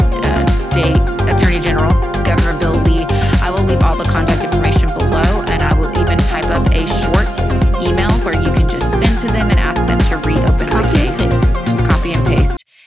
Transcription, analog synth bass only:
0.24 C#2
0.36 C#2
0.47 G#1
0.71 C#2
0.83 C#2
1.19 G1
1.31 G1
1.66 G1
1.78 G1
2.14 G1
2.26 G1
2.62 G1
2.74 G1
2.85 G1
3.09 G1
3.21 G1
3.57 G1
3.69 G1
3.81 G1
4.04 G1
4.17 G1
4.28 G1
4.52 G1
4.64 G1
5.00 F1
5.12 F1
5.23 F1
5.47 F1
5.59 F1
5.95 F1
6.07 F1
6.19 C2
6.43 F1
6.55 F1
6.90 F1
7.02 F1
7.14 F1
7.38 F1
7.50 F1
7.85 F1
7.97 F1
8.09 C2
8.33 F1
8.45 F1
8.81 A#1
8.93 A#1
9.04 A#1
9.28 A#1
9.40 A#1
9.52 A#1
9.76 A#1
9.88 A#1
10.24 A#1
10.36 A#1
10.47 A#1
10.71 A#1
10.83 A#1
11.19 A#1
11.31 A#1
11.43 A#2
11.66 A#2
11.78 A#1
11.90 F2
12.14 A#1
12.26 A#1
12.38 C#2

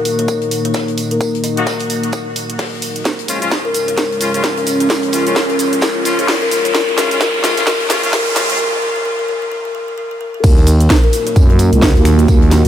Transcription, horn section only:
1.57 F#3 A#3 D#4 F#4
3.28 F3 G#3 C#4 F4
3.42 F3 G#3 C#4 F4
4.21 F3 G#3 C#4 F4
4.34 F3 G#3 C#4 F4
5.13 F3 G#3 C#4 F4
5.27 F3 G#3 C#4 F4
6.05 F3 G#3 C#4 F4
6.19 F3 G#3 C#4 F4
6.97 F3 G#3 C#4 F4
7.11 F3 G#3 C#4 F4
7.44 F3 G#3 C#4 F4
7.57 F3 G#3 C#4 F4
7.90 F3 G#3 C#4 F4
8.03 F3 G#3 C#4 F4
8.36 F3 G#3 C#4 F4
8.50 F3 G#3 C#4 F4

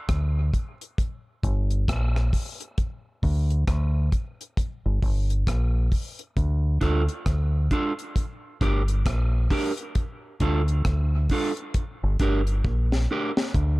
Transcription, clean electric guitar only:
6.81 D4 F4 A4
7.71 D4 F4 A4
8.61 D4 G4 A#4
9.51 D4 G4 A#4
10.41 D4 F4 A4
11.31 D4 F4 A4
12.20 D4 G4 A#4
13.11 D4 G4 A#4

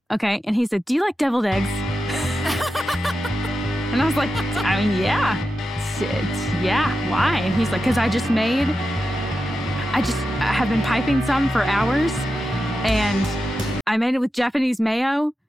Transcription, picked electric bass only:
1.52 G#1
1.88 G#1
2.23 F1
2.94 F2
3.29 G#1
3.64 G#1
4.00 G#1
4.35 G#1
4.70 G#1
5.06 G#1
5.41 G#1
5.76 G#1
6.12 G#1
6.48 G#1
6.84 G#1
7.19 G1
7.54 G1
7.90 F1
8.61 F2
8.96 G1
9.31 G1
9.67 G1
10.03 C2
10.38 C2
10.74 C2
11.09 C2
11.45 C2
11.80 C2
12.17 C2
12.52 A#1
12.88 G#1
13.23 G#1
13.59 G#1

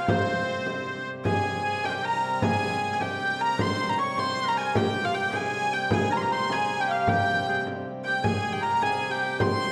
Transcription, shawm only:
0.07 C4
1.26 G#4
1.64 G#4
1.84 G4
1.90 F4 G4
2.02 A#4
2.21 A#4
2.41 G#4
3.00 G4
3.39 A#4
3.58 C5
3.97 C#5
4.17 C5
4.45 A#4
4.75 G4
5.01 F4 G4
5.11 G4
5.31 G#4
5.90 G#4
6.10 A#4
6.19 A#4
6.31 C5
6.50 G#4
6.80 G4
7.10 G4
7.49 G#4
8.06 G4
8.24 G#4
8.63 A#4
8.82 G#4
9.12 G4
9.39 C5

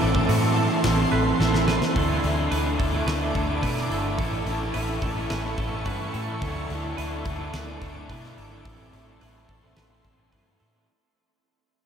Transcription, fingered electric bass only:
0.02 A1
0.29 A2
0.84 A1
1.12 A1
1.40 A1
1.96 D2
2.24 D2
2.51 D2
2.80 D2
3.06 D2
3.35 D2
3.63 B2
3.90 G1
4.19 A1
4.46 A1
4.75 A1
5.02 A1
5.31 A1
5.58 A1
5.86 G2
6.14 A2
6.42 D2
6.70 D2
6.98 D2
7.26 D2
7.54 D2
7.82 D2
8.10 B2
8.37 G#1
8.66 A1
8.93 A1
9.22 A1
9.50 A1
9.77 A1
10.05 A1
10.32 G2
10.61 A2

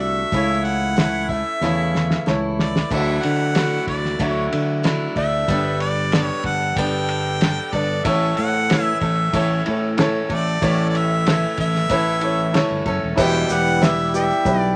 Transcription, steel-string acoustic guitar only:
Already playing: D3 A3 D4 F#4
0.32 C#3 E3 A3 C#4 E4
0.96 E3 A3 C#4 E4
1.30 A3 C#4 E4
1.62 C#3 E3 A3 C#4 E4
2.26 E3 A3 E4
2.90 D3 F#3 A3 D4 E4
3.55 F#3 A3 D4 E4
4.19 D3 F#3 A3 D4 E4
4.83 F#3 A3 D4 E4
5.16 A3 D4 E4
5.48 G3 B3 D4 A4
6.13 G3 B3 D4 A4
6.78 G3 B3 D4 A4
7.41 G3 B3 D4 A4
7.73 B3 D4 A4
8.05 A2 E3 A3 C#4 A4
8.69 E3 A3 C#4 A4
9.02 A3 C#4 A4
9.34 A2 E3 A3 C#4 A4
9.97 E3 A3 C#4 A4
10.30 A3 A4
10.62 A2 E3 A3 C#4 A4
11.27 E3 A3 C#4 A4
11.90 A2 E3 A3 C#4 A4
12.55 E3 A3 C#4 A4
12.86 A3 C#4 A4
13.19 E2 B2 E3 G3 B3 G4
13.50 E3 G3 B3 G4
13.82 E3 G3 B3 G4
14.14 E3 G3 B3 G4

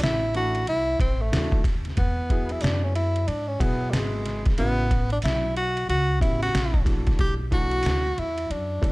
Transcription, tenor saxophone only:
0.04 E4
0.36 F#4
0.69 E4
1.01 C4
1.22 A3
1.98 B3
2.52 E4
2.62 D4
2.84 C#4
2.96 E4
3.28 D4
3.48 C#4
3.61 B3
3.90 G3 G#3
4.59 B3
5.13 D4
5.24 E4
5.57 F#4
5.90 F#4
6.22 E4
6.43 F#4
7.21 G4
7.53 F#4
8.19 E4
8.52 D4

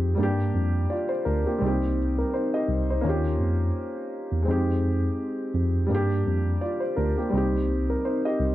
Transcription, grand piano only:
Already playing: G#3 C4 D#4 G4
0.15 G3 A#3
0.20 D4 G4
0.90 F4 D5
1.09 C5
1.25 D4 A#4
1.46 A#3 G4
1.58 G3 C4
1.64 D#4 G4
2.18 A#4
2.33 D#4 C5
2.54 G4 D#5
2.90 D#4 C5
3.01 A#3 C#4
3.07 F4 G4
4.43 G#3 C4
4.48 D#4 G4
5.87 G3 A#3
5.92 D4 G4
6.61 F4 D5
6.80 C5
6.96 D4 A#4
7.18 A#3 G4
7.29 G3 C4
7.35 D#4 G4
7.90 A#4
8.05 D#4 C5
8.25 G4 D#5

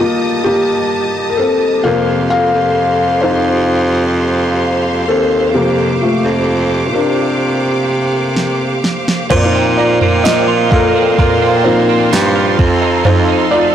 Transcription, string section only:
Already playing: G3 G4 D#5 D#6
0.00 A5
1.85 C5 F5 C6
5.55 D6
9.32 A#3 C5 F5 C6
12.60 D#4 A4

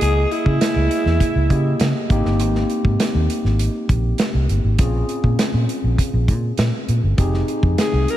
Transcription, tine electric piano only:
Already playing: A#3 E4 G#4 D#5
1.50 A#3 E4 G4 D#5
2.10 A#3 C4 D#4 G4
4.78 C4 C#4 F4 G#4
7.17 C4 D#4 G4 G#4

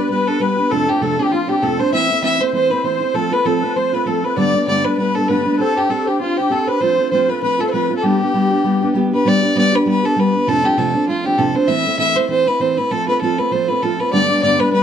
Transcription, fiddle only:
0.10 B4
0.28 A4
0.41 B4
0.71 A4
0.88 G4
1.02 A4
1.19 G4
1.32 F4
1.49 G4
1.62 A4
1.80 C5
1.94 E5
2.24 E5
2.41 C5
2.54 C5
2.70 B4
2.84 C5
3.15 A4
3.33 B4
3.46 A4
3.77 C5
3.94 B4
4.07 A4
4.24 B4
4.38 D5
4.68 D5
4.85 B4
4.98 B4
5.14 A4
5.28 B4
5.59 A4
5.77 G4
5.90 A4
6.07 G4
6.21 F4
6.37 G4
6.51 A4
6.68 B4
6.81 C5
7.11 C5
7.29 B4
7.43 B4
7.60 A4
7.67 C5
7.73 B4
7.98 A4
8.03 G4
9.14 B4
9.28 D5
9.58 D5
9.75 B4
9.89 B4
10.05 A4
10.19 B4
10.48 A4
10.65 G4
10.78 A4
11.09 F4
11.26 G4
11.38 A4
11.55 C5
11.68 E5
11.99 E5
12.16 C5
12.29 C5
12.47 B4
12.61 C5
12.78 B4
12.91 A4
13.09 B4
13.21 A4
13.38 B4
13.52 C5
13.68 B4
13.82 A4
14.00 B4
14.13 D5
14.43 D5
14.60 B4
14.73 B4

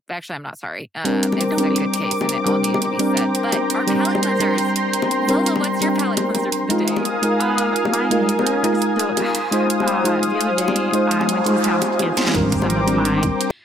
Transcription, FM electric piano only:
1.04 G3 C4 D4 A#4
1.57 G3 C4 D4 A#4
2.45 G3 C4 D4 A#4
2.98 G3 C4 D4 A#4
3.87 G3 C4 D4 A#4
4.39 G3 C4 D4 A#4
5.28 G3 C4 D4 A#4
5.80 G3 C4 D4 A#4
6.69 G#3 D#4 F4 A#4
7.22 G#3 D#4 F4 A#4
8.10 G#3 D#4 F4 A#4
8.63 G#3 D#4 F4 A#4
9.51 G#3 D#4 F4 C5
10.04 G#3 D#4 F4 C5
10.92 G#3 D#4 F4 C5
11.45 G#3 D#4 F4 C5
12.33 G3 C4 D4 A#4
12.86 G3 C4 D4 A#4

